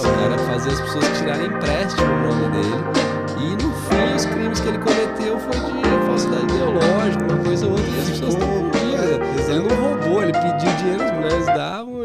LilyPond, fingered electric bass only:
\new Staff \with { instrumentName = "Fingered electric bass" } { \clef bass \time 6/8 \key ees \major \tempo 4. = 62 ees,4 aes,,8 bes,,4. | ees,4 aes,,8 g,,4. | f,4 bes,,8 c,4. | bes,,4 f,,8 f,4. |
ees,4. ees,4 g,,8 | aes,,4. c,4 g,,8 | }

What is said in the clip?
Sim. O cara fazia as pessoas tirarem empréstimo no nome dele e no fim, os crimes que ele cometeu foi de falsidade ideológica, uma coisa ou outra, e as Ficou, pessoas estão com dívida. É, ele não roubou, ele pediu dinheiro, as mulheres davam,